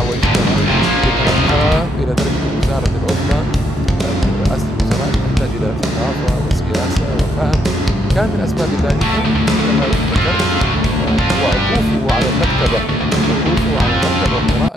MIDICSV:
0, 0, Header, 1, 6, 480
1, 0, Start_track
1, 0, Tempo, 455927
1, 1809, Time_signature, 4, 2, 24, 8
1, 15458, End_track
2, 0, Start_track
2, 0, Title_t, "Distorted electric guitar"
2, 0, Program_c, 0, 30
2, 244, Note_on_c, 0, 43, 82
2, 251, Note_on_c, 0, 50, 94
2, 353, Note_off_c, 0, 43, 0
2, 358, Note_off_c, 0, 50, 0
2, 366, Note_on_c, 0, 43, 66
2, 371, Note_on_c, 0, 50, 75
2, 480, Note_off_c, 0, 43, 0
2, 482, Note_off_c, 0, 50, 0
2, 493, Note_on_c, 0, 43, 67
2, 494, Note_on_c, 0, 50, 76
2, 683, Note_off_c, 0, 43, 0
2, 683, Note_off_c, 0, 50, 0
2, 712, Note_on_c, 0, 41, 89
2, 728, Note_on_c, 0, 48, 94
2, 829, Note_off_c, 0, 48, 0
2, 833, Note_off_c, 0, 41, 0
2, 833, Note_on_c, 0, 46, 88
2, 842, Note_on_c, 0, 53, 85
2, 848, Note_on_c, 0, 58, 97
2, 1309, Note_on_c, 0, 41, 86
2, 1314, Note_off_c, 0, 46, 0
2, 1316, Note_off_c, 0, 53, 0
2, 1321, Note_off_c, 0, 58, 0
2, 1323, Note_on_c, 0, 48, 90
2, 1328, Note_on_c, 0, 53, 100
2, 1551, Note_off_c, 0, 41, 0
2, 1555, Note_on_c, 0, 43, 86
2, 1559, Note_off_c, 0, 48, 0
2, 1562, Note_off_c, 0, 53, 0
2, 1563, Note_on_c, 0, 50, 85
2, 1571, Note_on_c, 0, 55, 93
2, 1795, Note_off_c, 0, 43, 0
2, 1799, Note_off_c, 0, 50, 0
2, 1803, Note_off_c, 0, 55, 0
2, 9491, Note_on_c, 0, 50, 89
2, 9498, Note_on_c, 0, 57, 90
2, 9603, Note_off_c, 0, 50, 0
2, 9609, Note_off_c, 0, 57, 0
2, 9738, Note_on_c, 0, 50, 59
2, 9741, Note_on_c, 0, 57, 62
2, 9832, Note_off_c, 0, 50, 0
2, 9839, Note_off_c, 0, 57, 0
2, 9845, Note_on_c, 0, 50, 60
2, 9852, Note_on_c, 0, 57, 60
2, 9964, Note_off_c, 0, 57, 0
2, 9965, Note_off_c, 0, 50, 0
2, 9977, Note_on_c, 0, 57, 68
2, 9978, Note_on_c, 0, 50, 57
2, 10081, Note_off_c, 0, 50, 0
2, 10090, Note_off_c, 0, 57, 0
2, 10093, Note_on_c, 0, 50, 61
2, 10102, Note_on_c, 0, 57, 64
2, 10286, Note_off_c, 0, 50, 0
2, 10290, Note_off_c, 0, 57, 0
2, 10340, Note_on_c, 0, 50, 55
2, 10345, Note_on_c, 0, 57, 64
2, 10446, Note_off_c, 0, 50, 0
2, 10449, Note_off_c, 0, 57, 0
2, 10459, Note_on_c, 0, 50, 57
2, 10461, Note_on_c, 0, 57, 66
2, 10649, Note_off_c, 0, 50, 0
2, 10650, Note_off_c, 0, 57, 0
2, 10699, Note_on_c, 0, 53, 85
2, 10710, Note_on_c, 0, 60, 87
2, 10713, Note_on_c, 0, 65, 85
2, 11169, Note_off_c, 0, 53, 0
2, 11175, Note_off_c, 0, 60, 0
2, 11175, Note_on_c, 0, 50, 88
2, 11176, Note_off_c, 0, 65, 0
2, 11181, Note_on_c, 0, 57, 94
2, 11287, Note_off_c, 0, 50, 0
2, 11290, Note_off_c, 0, 57, 0
2, 11305, Note_on_c, 0, 50, 54
2, 11305, Note_on_c, 0, 57, 59
2, 11405, Note_off_c, 0, 50, 0
2, 11415, Note_off_c, 0, 57, 0
2, 11418, Note_on_c, 0, 50, 60
2, 11427, Note_on_c, 0, 57, 68
2, 11608, Note_off_c, 0, 50, 0
2, 11613, Note_off_c, 0, 57, 0
2, 11658, Note_on_c, 0, 50, 60
2, 11662, Note_on_c, 0, 57, 62
2, 11766, Note_off_c, 0, 50, 0
2, 11770, Note_on_c, 0, 53, 82
2, 11776, Note_off_c, 0, 57, 0
2, 11780, Note_on_c, 0, 60, 85
2, 11785, Note_on_c, 0, 65, 80
2, 12121, Note_off_c, 0, 60, 0
2, 12125, Note_off_c, 0, 53, 0
2, 12125, Note_on_c, 0, 55, 85
2, 12129, Note_off_c, 0, 65, 0
2, 12133, Note_on_c, 0, 62, 89
2, 12146, Note_on_c, 0, 67, 96
2, 12362, Note_off_c, 0, 55, 0
2, 12366, Note_off_c, 0, 62, 0
2, 12367, Note_on_c, 0, 50, 60
2, 12370, Note_on_c, 0, 57, 68
2, 12372, Note_off_c, 0, 67, 0
2, 12562, Note_off_c, 0, 50, 0
2, 12564, Note_off_c, 0, 57, 0
2, 12734, Note_on_c, 0, 57, 77
2, 12741, Note_on_c, 0, 64, 92
2, 12846, Note_off_c, 0, 57, 0
2, 12850, Note_off_c, 0, 64, 0
2, 12857, Note_on_c, 0, 50, 58
2, 12868, Note_on_c, 0, 57, 74
2, 13047, Note_off_c, 0, 50, 0
2, 13052, Note_off_c, 0, 57, 0
2, 13081, Note_on_c, 0, 48, 89
2, 13089, Note_on_c, 0, 55, 88
2, 13095, Note_on_c, 0, 60, 106
2, 13320, Note_off_c, 0, 48, 0
2, 13324, Note_off_c, 0, 55, 0
2, 13327, Note_off_c, 0, 60, 0
2, 13327, Note_on_c, 0, 50, 88
2, 13338, Note_on_c, 0, 57, 96
2, 13433, Note_off_c, 0, 50, 0
2, 13448, Note_off_c, 0, 57, 0
2, 13570, Note_on_c, 0, 50, 59
2, 13575, Note_on_c, 0, 57, 70
2, 13680, Note_off_c, 0, 50, 0
2, 13686, Note_off_c, 0, 57, 0
2, 13693, Note_on_c, 0, 50, 58
2, 13699, Note_on_c, 0, 57, 72
2, 13796, Note_off_c, 0, 50, 0
2, 13804, Note_off_c, 0, 57, 0
2, 13808, Note_on_c, 0, 50, 69
2, 13817, Note_on_c, 0, 57, 73
2, 13921, Note_off_c, 0, 50, 0
2, 13922, Note_off_c, 0, 57, 0
2, 13934, Note_on_c, 0, 50, 58
2, 13935, Note_on_c, 0, 57, 70
2, 14125, Note_off_c, 0, 50, 0
2, 14125, Note_off_c, 0, 57, 0
2, 14175, Note_on_c, 0, 50, 61
2, 14178, Note_on_c, 0, 57, 71
2, 14281, Note_off_c, 0, 50, 0
2, 14286, Note_off_c, 0, 57, 0
2, 14294, Note_on_c, 0, 50, 64
2, 14299, Note_on_c, 0, 57, 70
2, 14485, Note_off_c, 0, 50, 0
2, 14488, Note_off_c, 0, 57, 0
2, 14534, Note_on_c, 0, 53, 81
2, 14537, Note_on_c, 0, 60, 93
2, 14546, Note_on_c, 0, 65, 91
2, 15005, Note_off_c, 0, 53, 0
2, 15007, Note_off_c, 0, 60, 0
2, 15009, Note_on_c, 0, 50, 81
2, 15011, Note_off_c, 0, 65, 0
2, 15019, Note_on_c, 0, 57, 93
2, 15123, Note_off_c, 0, 50, 0
2, 15128, Note_off_c, 0, 57, 0
2, 15140, Note_on_c, 0, 50, 56
2, 15141, Note_on_c, 0, 57, 62
2, 15250, Note_off_c, 0, 50, 0
2, 15257, Note_off_c, 0, 57, 0
2, 15263, Note_on_c, 0, 50, 66
2, 15272, Note_on_c, 0, 57, 67
2, 15449, Note_off_c, 0, 50, 0
2, 15454, Note_off_c, 0, 57, 0
2, 15458, End_track
3, 0, Start_track
3, 0, Title_t, "Fingered electric bass"
3, 0, Program_c, 1, 33
3, 247, Note_on_c, 1, 31, 89
3, 359, Note_off_c, 1, 31, 0
3, 368, Note_on_c, 1, 31, 77
3, 479, Note_off_c, 1, 31, 0
3, 490, Note_on_c, 1, 31, 82
3, 712, Note_off_c, 1, 31, 0
3, 721, Note_on_c, 1, 29, 96
3, 836, Note_off_c, 1, 29, 0
3, 844, Note_on_c, 1, 34, 85
3, 1293, Note_off_c, 1, 34, 0
3, 1313, Note_on_c, 1, 29, 94
3, 1544, Note_off_c, 1, 29, 0
3, 1562, Note_on_c, 1, 31, 83
3, 1789, Note_off_c, 1, 31, 0
3, 1804, Note_on_c, 1, 38, 82
3, 1918, Note_off_c, 1, 38, 0
3, 2044, Note_on_c, 1, 38, 73
3, 2158, Note_off_c, 1, 38, 0
3, 2163, Note_on_c, 1, 38, 66
3, 2278, Note_off_c, 1, 38, 0
3, 2283, Note_on_c, 1, 38, 71
3, 2398, Note_off_c, 1, 38, 0
3, 2403, Note_on_c, 1, 38, 66
3, 2630, Note_off_c, 1, 38, 0
3, 2655, Note_on_c, 1, 38, 74
3, 2764, Note_off_c, 1, 38, 0
3, 2770, Note_on_c, 1, 38, 72
3, 2994, Note_off_c, 1, 38, 0
3, 3004, Note_on_c, 1, 41, 85
3, 3455, Note_off_c, 1, 41, 0
3, 3490, Note_on_c, 1, 38, 87
3, 3603, Note_off_c, 1, 38, 0
3, 3612, Note_on_c, 1, 38, 70
3, 3724, Note_off_c, 1, 38, 0
3, 3728, Note_on_c, 1, 38, 72
3, 3950, Note_off_c, 1, 38, 0
3, 3956, Note_on_c, 1, 38, 74
3, 4076, Note_off_c, 1, 38, 0
3, 4086, Note_on_c, 1, 41, 83
3, 4424, Note_off_c, 1, 41, 0
3, 4452, Note_on_c, 1, 43, 90
3, 4676, Note_off_c, 1, 43, 0
3, 4689, Note_on_c, 1, 38, 72
3, 4915, Note_off_c, 1, 38, 0
3, 5055, Note_on_c, 1, 45, 81
3, 5156, Note_off_c, 1, 45, 0
3, 5163, Note_on_c, 1, 38, 70
3, 5391, Note_off_c, 1, 38, 0
3, 5413, Note_on_c, 1, 36, 80
3, 5637, Note_off_c, 1, 36, 0
3, 5652, Note_on_c, 1, 38, 80
3, 5765, Note_off_c, 1, 38, 0
3, 5888, Note_on_c, 1, 38, 81
3, 6003, Note_off_c, 1, 38, 0
3, 6012, Note_on_c, 1, 38, 66
3, 6120, Note_off_c, 1, 38, 0
3, 6127, Note_on_c, 1, 38, 76
3, 6234, Note_off_c, 1, 38, 0
3, 6240, Note_on_c, 1, 38, 68
3, 6471, Note_off_c, 1, 38, 0
3, 6477, Note_on_c, 1, 38, 75
3, 6597, Note_off_c, 1, 38, 0
3, 6613, Note_on_c, 1, 38, 73
3, 6837, Note_off_c, 1, 38, 0
3, 6853, Note_on_c, 1, 41, 83
3, 7301, Note_off_c, 1, 41, 0
3, 7328, Note_on_c, 1, 38, 82
3, 7443, Note_off_c, 1, 38, 0
3, 7449, Note_on_c, 1, 38, 72
3, 7564, Note_off_c, 1, 38, 0
3, 7572, Note_on_c, 1, 38, 74
3, 7797, Note_off_c, 1, 38, 0
3, 7805, Note_on_c, 1, 38, 77
3, 7921, Note_off_c, 1, 38, 0
3, 7932, Note_on_c, 1, 41, 75
3, 8269, Note_off_c, 1, 41, 0
3, 8286, Note_on_c, 1, 43, 84
3, 8514, Note_off_c, 1, 43, 0
3, 8528, Note_on_c, 1, 36, 85
3, 8639, Note_off_c, 1, 36, 0
3, 8645, Note_on_c, 1, 41, 83
3, 8762, Note_off_c, 1, 41, 0
3, 8768, Note_on_c, 1, 43, 83
3, 8874, Note_off_c, 1, 43, 0
3, 8880, Note_on_c, 1, 38, 84
3, 9110, Note_off_c, 1, 38, 0
3, 9131, Note_on_c, 1, 43, 83
3, 9244, Note_off_c, 1, 43, 0
3, 9249, Note_on_c, 1, 38, 76
3, 9475, Note_off_c, 1, 38, 0
3, 9488, Note_on_c, 1, 38, 83
3, 9596, Note_off_c, 1, 38, 0
3, 9725, Note_on_c, 1, 38, 73
3, 9838, Note_off_c, 1, 38, 0
3, 9844, Note_on_c, 1, 38, 69
3, 9956, Note_off_c, 1, 38, 0
3, 9962, Note_on_c, 1, 38, 71
3, 10080, Note_off_c, 1, 38, 0
3, 10087, Note_on_c, 1, 38, 74
3, 10314, Note_off_c, 1, 38, 0
3, 10322, Note_on_c, 1, 38, 73
3, 10439, Note_off_c, 1, 38, 0
3, 10449, Note_on_c, 1, 38, 73
3, 10675, Note_off_c, 1, 38, 0
3, 10692, Note_on_c, 1, 41, 76
3, 11139, Note_off_c, 1, 41, 0
3, 11175, Note_on_c, 1, 38, 82
3, 11286, Note_off_c, 1, 38, 0
3, 11293, Note_on_c, 1, 38, 74
3, 11405, Note_off_c, 1, 38, 0
3, 11415, Note_on_c, 1, 38, 72
3, 11638, Note_off_c, 1, 38, 0
3, 11646, Note_on_c, 1, 38, 76
3, 11761, Note_off_c, 1, 38, 0
3, 11776, Note_on_c, 1, 41, 78
3, 12110, Note_off_c, 1, 41, 0
3, 12133, Note_on_c, 1, 43, 92
3, 12357, Note_off_c, 1, 43, 0
3, 12374, Note_on_c, 1, 38, 71
3, 12597, Note_off_c, 1, 38, 0
3, 12731, Note_on_c, 1, 45, 88
3, 12844, Note_off_c, 1, 45, 0
3, 12850, Note_on_c, 1, 38, 70
3, 13074, Note_off_c, 1, 38, 0
3, 13093, Note_on_c, 1, 36, 90
3, 13316, Note_off_c, 1, 36, 0
3, 13330, Note_on_c, 1, 38, 82
3, 13443, Note_off_c, 1, 38, 0
3, 13572, Note_on_c, 1, 38, 80
3, 13684, Note_off_c, 1, 38, 0
3, 13694, Note_on_c, 1, 38, 71
3, 13805, Note_off_c, 1, 38, 0
3, 13814, Note_on_c, 1, 38, 76
3, 13925, Note_off_c, 1, 38, 0
3, 13935, Note_on_c, 1, 38, 69
3, 14157, Note_off_c, 1, 38, 0
3, 14163, Note_on_c, 1, 38, 80
3, 14279, Note_off_c, 1, 38, 0
3, 14290, Note_on_c, 1, 38, 75
3, 14514, Note_off_c, 1, 38, 0
3, 14527, Note_on_c, 1, 41, 81
3, 14975, Note_off_c, 1, 41, 0
3, 15009, Note_on_c, 1, 38, 79
3, 15122, Note_off_c, 1, 38, 0
3, 15132, Note_on_c, 1, 38, 71
3, 15244, Note_off_c, 1, 38, 0
3, 15253, Note_on_c, 1, 38, 70
3, 15458, Note_off_c, 1, 38, 0
3, 15458, End_track
4, 0, Start_track
4, 0, Title_t, "Muted distorted electric guitar strokes"
4, 9616, Note_on_c, 9, 29, 47
4, 9721, Note_off_c, 9, 29, 0
4, 13446, Note_on_c, 9, 29, 52
4, 13551, Note_off_c, 9, 29, 0
4, 15458, End_track
5, 0, Start_track
5, 0, Title_t, "Muted fingered electric bass strokes"
5, 1938, Note_on_c, 9, 29, 34
5, 2043, Note_off_c, 9, 29, 0
5, 5772, Note_on_c, 9, 29, 33
5, 5878, Note_off_c, 9, 29, 0
5, 9602, Note_on_c, 9, 29, 34
5, 9707, Note_off_c, 9, 29, 0
5, 13456, Note_on_c, 9, 29, 38
5, 13561, Note_off_c, 9, 29, 0
5, 15458, End_track
6, 0, Start_track
6, 0, Title_t, "Drums"
6, 124, Note_on_c, 9, 49, 61
6, 229, Note_off_c, 9, 49, 0
6, 246, Note_on_c, 9, 36, 104
6, 351, Note_off_c, 9, 36, 0
6, 361, Note_on_c, 9, 49, 87
6, 367, Note_on_c, 9, 38, 114
6, 466, Note_off_c, 9, 49, 0
6, 472, Note_off_c, 9, 38, 0
6, 496, Note_on_c, 9, 38, 31
6, 602, Note_off_c, 9, 38, 0
6, 610, Note_on_c, 9, 49, 61
6, 715, Note_off_c, 9, 49, 0
6, 863, Note_on_c, 9, 38, 62
6, 968, Note_off_c, 9, 38, 0
6, 1090, Note_on_c, 9, 36, 77
6, 1195, Note_off_c, 9, 36, 0
6, 1334, Note_on_c, 9, 38, 84
6, 1440, Note_off_c, 9, 38, 0
6, 1451, Note_on_c, 9, 45, 86
6, 1556, Note_off_c, 9, 45, 0
6, 1572, Note_on_c, 9, 43, 101
6, 1677, Note_off_c, 9, 43, 0
6, 1696, Note_on_c, 9, 43, 86
6, 1801, Note_off_c, 9, 43, 0
6, 1809, Note_on_c, 9, 36, 94
6, 1812, Note_on_c, 9, 46, 49
6, 1915, Note_off_c, 9, 36, 0
6, 1917, Note_off_c, 9, 46, 0
6, 2288, Note_on_c, 9, 46, 51
6, 2294, Note_on_c, 9, 38, 102
6, 2393, Note_off_c, 9, 46, 0
6, 2399, Note_off_c, 9, 38, 0
6, 2769, Note_on_c, 9, 36, 84
6, 2770, Note_on_c, 9, 46, 52
6, 2874, Note_off_c, 9, 36, 0
6, 2876, Note_off_c, 9, 46, 0
6, 3008, Note_on_c, 9, 36, 103
6, 3113, Note_off_c, 9, 36, 0
6, 3246, Note_on_c, 9, 46, 53
6, 3253, Note_on_c, 9, 38, 93
6, 3352, Note_off_c, 9, 46, 0
6, 3358, Note_off_c, 9, 38, 0
6, 3488, Note_on_c, 9, 36, 97
6, 3593, Note_off_c, 9, 36, 0
6, 3725, Note_on_c, 9, 46, 49
6, 3728, Note_on_c, 9, 36, 82
6, 3830, Note_off_c, 9, 46, 0
6, 3833, Note_off_c, 9, 36, 0
6, 4089, Note_on_c, 9, 36, 87
6, 4194, Note_off_c, 9, 36, 0
6, 4210, Note_on_c, 9, 46, 49
6, 4216, Note_on_c, 9, 38, 101
6, 4315, Note_off_c, 9, 46, 0
6, 4322, Note_off_c, 9, 38, 0
6, 4450, Note_on_c, 9, 36, 97
6, 4556, Note_off_c, 9, 36, 0
6, 4690, Note_on_c, 9, 36, 78
6, 4691, Note_on_c, 9, 46, 48
6, 4795, Note_off_c, 9, 36, 0
6, 4796, Note_off_c, 9, 46, 0
6, 5051, Note_on_c, 9, 36, 93
6, 5157, Note_off_c, 9, 36, 0
6, 5168, Note_on_c, 9, 46, 44
6, 5174, Note_on_c, 9, 38, 97
6, 5273, Note_off_c, 9, 46, 0
6, 5279, Note_off_c, 9, 38, 0
6, 5298, Note_on_c, 9, 38, 31
6, 5403, Note_off_c, 9, 38, 0
6, 5412, Note_on_c, 9, 36, 92
6, 5517, Note_off_c, 9, 36, 0
6, 5653, Note_on_c, 9, 36, 99
6, 5655, Note_on_c, 9, 46, 45
6, 5758, Note_off_c, 9, 36, 0
6, 5761, Note_off_c, 9, 46, 0
6, 6136, Note_on_c, 9, 46, 47
6, 6142, Note_on_c, 9, 38, 104
6, 6241, Note_off_c, 9, 46, 0
6, 6247, Note_off_c, 9, 38, 0
6, 6615, Note_on_c, 9, 36, 85
6, 6615, Note_on_c, 9, 46, 51
6, 6720, Note_off_c, 9, 36, 0
6, 6720, Note_off_c, 9, 46, 0
6, 6854, Note_on_c, 9, 36, 99
6, 6959, Note_off_c, 9, 36, 0
6, 7098, Note_on_c, 9, 46, 52
6, 7104, Note_on_c, 9, 38, 95
6, 7203, Note_off_c, 9, 46, 0
6, 7209, Note_off_c, 9, 38, 0
6, 7333, Note_on_c, 9, 36, 104
6, 7438, Note_off_c, 9, 36, 0
6, 7572, Note_on_c, 9, 36, 87
6, 7575, Note_on_c, 9, 46, 51
6, 7678, Note_off_c, 9, 36, 0
6, 7680, Note_off_c, 9, 46, 0
6, 7932, Note_on_c, 9, 36, 99
6, 8038, Note_off_c, 9, 36, 0
6, 8053, Note_on_c, 9, 46, 53
6, 8060, Note_on_c, 9, 38, 100
6, 8159, Note_off_c, 9, 46, 0
6, 8165, Note_off_c, 9, 38, 0
6, 8292, Note_on_c, 9, 36, 106
6, 8398, Note_off_c, 9, 36, 0
6, 8532, Note_on_c, 9, 36, 92
6, 8540, Note_on_c, 9, 46, 51
6, 8637, Note_off_c, 9, 36, 0
6, 8645, Note_off_c, 9, 46, 0
6, 9020, Note_on_c, 9, 38, 49
6, 9126, Note_off_c, 9, 38, 0
6, 9254, Note_on_c, 9, 45, 79
6, 9359, Note_off_c, 9, 45, 0
6, 9372, Note_on_c, 9, 36, 79
6, 9477, Note_off_c, 9, 36, 0
6, 9489, Note_on_c, 9, 46, 49
6, 9490, Note_on_c, 9, 36, 88
6, 9594, Note_off_c, 9, 46, 0
6, 9595, Note_off_c, 9, 36, 0
6, 9973, Note_on_c, 9, 46, 47
6, 9979, Note_on_c, 9, 38, 103
6, 10078, Note_off_c, 9, 46, 0
6, 10084, Note_off_c, 9, 38, 0
6, 10451, Note_on_c, 9, 46, 47
6, 10452, Note_on_c, 9, 36, 78
6, 10557, Note_off_c, 9, 36, 0
6, 10557, Note_off_c, 9, 46, 0
6, 10694, Note_on_c, 9, 36, 104
6, 10800, Note_off_c, 9, 36, 0
6, 10941, Note_on_c, 9, 46, 52
6, 10947, Note_on_c, 9, 38, 105
6, 11046, Note_off_c, 9, 46, 0
6, 11052, Note_off_c, 9, 38, 0
6, 11175, Note_on_c, 9, 36, 108
6, 11280, Note_off_c, 9, 36, 0
6, 11415, Note_on_c, 9, 36, 91
6, 11418, Note_on_c, 9, 46, 53
6, 11520, Note_off_c, 9, 36, 0
6, 11523, Note_off_c, 9, 46, 0
6, 11776, Note_on_c, 9, 36, 96
6, 11882, Note_off_c, 9, 36, 0
6, 11892, Note_on_c, 9, 46, 51
6, 11899, Note_on_c, 9, 38, 106
6, 11998, Note_off_c, 9, 46, 0
6, 12004, Note_off_c, 9, 38, 0
6, 12133, Note_on_c, 9, 36, 94
6, 12239, Note_off_c, 9, 36, 0
6, 12375, Note_on_c, 9, 36, 79
6, 12378, Note_on_c, 9, 46, 53
6, 12480, Note_off_c, 9, 36, 0
6, 12484, Note_off_c, 9, 46, 0
6, 12734, Note_on_c, 9, 36, 96
6, 12839, Note_off_c, 9, 36, 0
6, 12856, Note_on_c, 9, 46, 48
6, 12862, Note_on_c, 9, 38, 98
6, 12961, Note_off_c, 9, 46, 0
6, 12967, Note_off_c, 9, 38, 0
6, 13092, Note_on_c, 9, 36, 101
6, 13198, Note_off_c, 9, 36, 0
6, 13331, Note_on_c, 9, 46, 52
6, 13332, Note_on_c, 9, 36, 99
6, 13436, Note_off_c, 9, 46, 0
6, 13438, Note_off_c, 9, 36, 0
6, 13808, Note_on_c, 9, 46, 50
6, 13814, Note_on_c, 9, 38, 103
6, 13913, Note_off_c, 9, 46, 0
6, 13920, Note_off_c, 9, 38, 0
6, 14290, Note_on_c, 9, 46, 51
6, 14291, Note_on_c, 9, 36, 81
6, 14396, Note_off_c, 9, 36, 0
6, 14396, Note_off_c, 9, 46, 0
6, 14531, Note_on_c, 9, 36, 104
6, 14636, Note_off_c, 9, 36, 0
6, 14764, Note_on_c, 9, 46, 51
6, 14770, Note_on_c, 9, 38, 98
6, 14869, Note_off_c, 9, 46, 0
6, 14876, Note_off_c, 9, 38, 0
6, 15010, Note_on_c, 9, 36, 107
6, 15116, Note_off_c, 9, 36, 0
6, 15249, Note_on_c, 9, 46, 54
6, 15252, Note_on_c, 9, 36, 89
6, 15354, Note_off_c, 9, 46, 0
6, 15357, Note_off_c, 9, 36, 0
6, 15458, End_track
0, 0, End_of_file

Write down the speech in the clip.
ويشترى يترقى إلى درجة الوزارة العظمى رئاسة الوزراء تحتاج إلى ثقافة وسياسة وفهم. كان من أسباب ذلك كما ذكرت آه، هو عكوفه على المكتبة عكوفه على المكتبة والقراءة